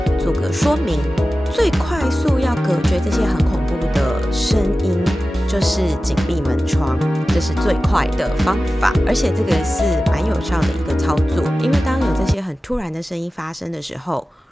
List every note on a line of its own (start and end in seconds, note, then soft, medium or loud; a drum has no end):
0.00 0.19 C#5 medium
0.00 0.19 F#5 medium
0.06 0.18 F#1 loud
0.06 1.99 E3 medium
0.06 1.16 F#3 medium
0.06 1.15 C#4 medium
0.06 1.16 C#4 medium
0.06 1.15 E4 medium
0.06 1.15 G#4 medium
0.06 1.16 A#4 medium
0.06 kick loud
0.06 closed hi-hat medium
0.21 0.36 F#1 loud
0.21 closed hi-hat medium
0.35 0.57 F#2 loud
0.35 closed hi-hat medium
0.49 closed hi-hat medium
0.62 0.84 C#2 medium
0.62 kick loud
0.62 snare loud
0.62 clap loud
0.62 closed hi-hat loud
0.76 closed hi-hat medium
0.90 1.12 B1 medium
0.90 open hi-hat medium
1.04 closed hi-hat medium
1.17 1.51 C#2 loud
1.17 2.00 C#3 medium
1.17 2.00 G#3 medium
1.17 2.00 B3 medium
1.17 1.99 D#4 medium
1.17 2.01 E4 medium
1.17 2.01 G#4 medium
1.17 2.01 B4 medium
1.17 kick loud
1.17 closed hi-hat loud
1.32 closed hi-hat medium
1.46 closed hi-hat medium
1.59 1.71 B1 medium
1.59 closed hi-hat medium
1.73 1.96 C#2 medium
1.73 kick loud
1.73 snare loud
1.73 clap loud
1.73 closed hi-hat medium
1.87 closed hi-hat medium
2.00 2.23 D#2 loud
2.00 3.11 D#3 medium
2.00 3.11 A#3 medium
2.00 3.09 C#4 medium
2.00 3.11 C#4 medium
2.00 3.10 D#4 medium
2.00 3.11 G4 medium
2.00 3.10 G4 medium
2.00 3.10 A#4 loud
2.00 closed hi-hat medium
2.14 closed hi-hat medium
2.28 kick loud
2.28 closed hi-hat loud
2.42 2.54 D#2 loud
2.42 closed hi-hat medium
2.57 2.79 D#3 loud
2.57 closed hi-hat medium
2.70 closed hi-hat medium
2.84 3.14 D#2 medium
2.84 kick loud
2.84 snare loud
2.84 clap loud
2.84 closed hi-hat loud
2.98 closed hi-hat medium
3.12 3.34 G#1 loud
3.12 4.50 G#3 medium
3.12 4.48 B3 medium
3.12 4.50 B3 medium
3.12 4.48 D#4 medium
3.12 4.50 D#4 medium
3.12 4.50 F#4 medium
3.12 4.49 F#4 medium
3.12 4.49 A#4 medium
3.12 open hi-hat medium
3.26 closed hi-hat medium
3.40 3.73 G#1 loud
3.40 kick loud
3.40 closed hi-hat loud
3.54 closed hi-hat medium
3.68 closed hi-hat medium
3.81 3.97 F#1 medium
3.81 closed hi-hat medium
3.95 4.25 B1 medium
3.95 kick loud
3.95 snare loud
3.95 clap loud
3.95 closed hi-hat medium
4.09 closed hi-hat medium
4.23 4.46 G#1 medium
4.23 closed hi-hat medium
4.37 closed hi-hat medium
4.50 4.62 F#1 loud
4.50 5.61 F#3 medium
4.50 5.60 C#4 medium
4.50 5.61 C#4 medium
4.50 5.61 E4 medium
4.50 5.60 E4 medium
4.50 5.60 G#4 medium
4.50 5.61 A#4 medium
4.50 5.60 A#4 medium
4.50 kick loud
4.50 closed hi-hat medium
4.65 4.80 F#1 loud
4.65 closed hi-hat medium
4.79 5.01 F#2 loud
4.79 closed hi-hat medium
4.93 closed hi-hat medium
5.06 5.29 C#2 medium
5.06 kick loud
5.06 snare loud
5.06 clap loud
5.06 closed hi-hat loud
5.21 closed hi-hat medium
5.34 5.57 B1 medium
5.34 open hi-hat medium
5.48 closed hi-hat medium
5.62 5.96 C#2 loud
5.62 6.45 C#3 medium
5.62 6.44 E3 medium
5.62 6.45 G#3 medium
5.62 6.45 B3 medium
5.62 6.44 D#4 medium
5.62 6.45 E4 medium
5.62 6.45 G#4 medium
5.62 6.46 B4 medium
5.62 kick loud
5.62 closed hi-hat loud
5.76 closed hi-hat medium
5.90 closed hi-hat medium
6.03 6.15 B1 medium
6.03 closed hi-hat medium
6.17 6.40 C#2 medium
6.17 kick medium
6.17 snare loud
6.17 clap loud
6.17 closed hi-hat medium
6.31 closed hi-hat medium
6.45 6.67 D#2 loud
6.45 7.56 D#3 medium
6.45 7.56 A#3 medium
6.45 7.54 C#4 medium
6.45 7.56 C#4 medium
6.45 7.54 D#4 medium
6.45 7.56 G4 medium
6.45 7.54 G4 medium
6.45 7.55 A#4 medium
6.45 closed hi-hat medium
6.59 closed hi-hat medium
6.73 kick loud
6.73 closed hi-hat medium
6.87 6.98 D#2 loud
6.87 closed hi-hat medium
7.01 7.23 D#3 loud
7.01 closed hi-hat medium
7.15 closed hi-hat medium
7.29 7.58 D#2 medium
7.29 kick loud
7.29 snare loud
7.29 clap loud
7.29 closed hi-hat loud
7.43 closed hi-hat medium
7.56 7.79 G#1 loud
7.56 8.94 G#3 medium
7.56 8.94 B3 medium
7.56 8.92 B3 medium
7.56 8.94 D#4 medium
7.56 8.93 D#4 medium
7.56 8.94 F#4 medium
7.56 8.93 F#4 medium
7.56 8.93 A#4 medium
7.56 open hi-hat medium
7.70 closed hi-hat medium
7.84 8.18 G#1 loud
7.84 kick loud
7.84 closed hi-hat loud
7.98 closed hi-hat medium
8.12 closed hi-hat medium
8.26 8.41 F#1 medium
8.26 closed hi-hat medium
8.39 8.69 B1 medium
8.39 kick medium
8.39 snare loud
8.39 clap medium
8.39 closed hi-hat medium
8.53 closed hi-hat medium
8.67 8.90 G#1 loud
8.67 closed hi-hat medium
8.81 closed hi-hat medium
8.95 9.06 F#1 loud
8.95 10.88 E3 medium
8.95 10.05 F#3 medium
8.95 10.04 C#4 medium
8.95 10.05 C#4 medium
8.95 10.04 E4 medium
8.95 10.05 G#4 medium
8.95 10.05 A#4 medium
8.95 kick loud
8.95 closed hi-hat medium
9.09 9.24 F#1 loud
9.09 closed hi-hat soft
9.23 9.45 F#2 loud
9.23 9.49 G#5 medium
9.23 closed hi-hat medium
9.37 closed hi-hat soft
9.51 9.73 C#2 medium
9.51 9.77 F#5 medium
9.51 kick loud
9.51 snare loud
9.51 clap loud
9.51 closed hi-hat loud
9.65 closed hi-hat medium
9.79 10.01 B1 loud
9.79 10.05 E5 medium
9.79 open hi-hat medium
9.92 closed hi-hat medium
10.06 10.40 C#2 loud
10.06 10.89 C#3 medium
10.06 10.89 G#3 medium
10.06 10.89 B3 medium
10.06 10.89 D#4 medium
10.06 10.90 E4 medium
10.06 10.90 G#4 medium
10.06 10.90 B4 medium
10.06 kick loud
10.06 closed hi-hat loud
10.20 closed hi-hat medium
10.35 closed hi-hat medium
10.48 10.59 B1 medium
10.48 closed hi-hat soft
10.62 10.84 C#2 medium
10.62 kick loud
10.62 snare loud
10.62 clap loud
10.62 closed hi-hat medium
10.76 closed hi-hat medium
10.90 11.12 D#2 medium
10.90 12.00 D#3 medium
10.90 12.00 A#3 medium
10.90 11.99 C#4 medium
10.90 12.00 C#4 medium
10.90 11.99 D#4 medium
10.90 12.00 G4 medium
10.90 11.99 G4 medium
10.90 11.99 A#4 medium
10.90 closed hi-hat medium
11.04 closed hi-hat medium
11.17 kick loud
11.17 closed hi-hat medium
11.31 11.43 D#2 loud
11.31 closed hi-hat medium
11.45 11.74 D#3 loud
11.45 closed hi-hat medium
11.60 closed hi-hat medium
11.73 12.03 D#2 medium
11.73 kick loud
11.73 snare loud
11.73 clap loud
11.73 closed hi-hat loud
11.87 closed hi-hat medium
12.00 12.23 G#1 loud
12.00 12.34 G#3 medium
12.00 12.34 B3 medium
12.00 12.34 D#4 medium
12.00 12.34 F#4 medium
12.00 12.34 A#4 medium
12.00 open hi-hat medium
12.15 closed hi-hat medium
12.29 12.34 G#1 loud
12.29 kick loud
12.29 closed hi-hat loud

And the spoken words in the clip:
做个说明。最快速要隔绝这些很恐怖的声音，就是紧闭门窗。这是最快的方法，而且这个是蛮有效的一个操作。因为当有这些很突然的声音发生的时候，